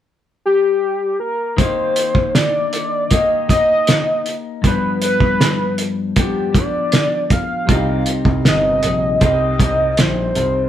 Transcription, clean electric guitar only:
1.57 D#3 A#3
1.61 D#4 G4
3.10 D#3 A#3 D#4
3.14 G4
3.49 A#3 D#4 G4
4.62 G2 F3
4.66 B3 D4
6.16 G2 F3 B3 D4
6.53 B3 D4
6.57 F3
7.67 C3 C4
7.72 D#4 G4
9.20 C3 C4 D#4 G4
9.58 D#4 G4
9.62 C4

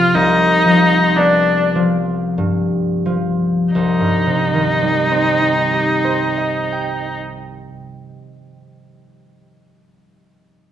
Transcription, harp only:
Already playing: C2 C3 F3 C4
0.15 C2
0.65 F3
1.18 B3
1.75 F3
2.38 G2
3.06 F3
3.75 C2
4.00 G2
4.26 C3
4.53 D#3
4.82 G3
5.11 C4
5.41 D#4
5.72 G4
6.04 C5
6.38 D#5
6.72 G5

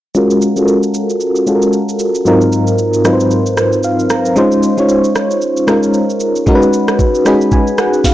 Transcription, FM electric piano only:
0.15 G#3 C#4 F4 F#4 A#4
0.56 G#3 C#4 F4 F#4 A4
0.65 A#4
1.46 G#3 C#4 F4 F#4 A4
1.55 A#4
2.25 G#2 F#3 C4 D#4 F4 A#4
3.04 G#2 F#3 C4 D#4 F4 B4
3.13 C5
3.84 F5
4.11 A#5
4.36 G#3 C#4 D#4 F4 C5
4.77 G#3 C#4 D#4 F4 C#5
5.67 G#3 C#4 D#4 F4 A#4
6.46 G#3 C#4 D#4 F#4 A#4
6.55 B4
7.25 G#3 C#4 D#4 F#4 G#4 B5
7.53 G#5
7.79 F#5
8.05 F5

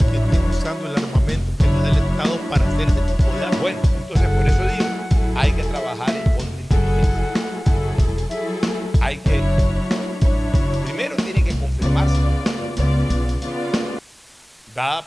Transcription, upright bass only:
0.01 A1
0.33 E1
1.28 F1
1.60 F#1
2.56 F#1
2.88 E1
4.16 F#1
5.11 A1
5.43 E1
6.39 F1
6.71 F#1
7.67 F#1
7.99 E1
9.26 F#1
10.22 A1
10.54 F#1
11.50 C2
11.82 C#2
12.77 C#2
13.09 B1

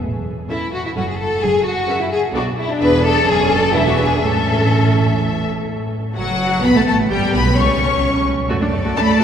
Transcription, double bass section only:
0.02 A1
0.96 F#1
1.43 F#1
2.34 B1
2.80 E1
3.27 F#1
3.74 E1
4.23 A1
6.16 F#1
6.63 B1
6.75 A1
6.87 A1
7.10 G1
7.33 B1
7.57 C#2
8.50 F#2
8.62 F#2
8.73 F#2
8.85 F#2
8.97 F#2
9.08 F#2
9.20 F#2

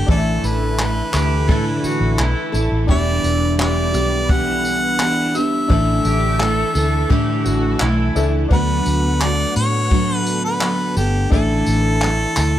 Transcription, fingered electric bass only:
0.09 A1
0.43 A1
1.14 D2
1.49 A2
1.84 muted fingered electric bass stroke
2.01 A1
2.19 B1
2.54 A1
2.72 A1
2.89 E1
3.24 E1
3.94 B1
5.35 G1
5.70 A1
6.05 A1
6.75 D2
7.11 A2
7.46 A1
7.81 B1
8.16 C#2
8.51 D2
8.87 D2
9.56 A2
10.97 G1
11.32 A1
11.67 A1
12.37 D2

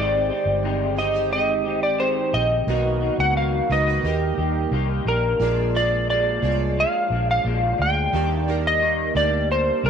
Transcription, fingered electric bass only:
Already playing: G#1
0.45 G1
2.33 A#1
2.67 B1
3.18 C#2
3.69 C#2
4.03 D#2
4.38 D#2
4.71 C2
5.05 A#1
5.40 A#1
6.42 C2
7.10 A#1
7.45 A#1
7.79 D2
8.13 D#2
9.15 D2
9.84 C2

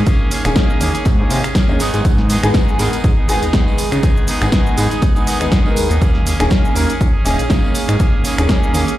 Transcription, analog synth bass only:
0.45 D#1
0.81 D#2
1.06 G#2
1.31 C3
1.69 D#2
1.80 G#2
1.94 G#2
2.05 G#2
2.43 G#1
2.79 G#2
3.04 G#2
3.29 G#1
3.43 D#2
3.54 D#2
3.92 C#3
4.42 G#1
4.78 G#2
5.41 D#2
5.52 D#2
5.77 D#2
5.90 D#2
6.02 D#2
6.40 D#1
6.76 D#2
7.01 D#2
7.25 D#1
7.39 A#1
7.50 A#1
7.89 G#2
8.38 D#1
8.74 D#2

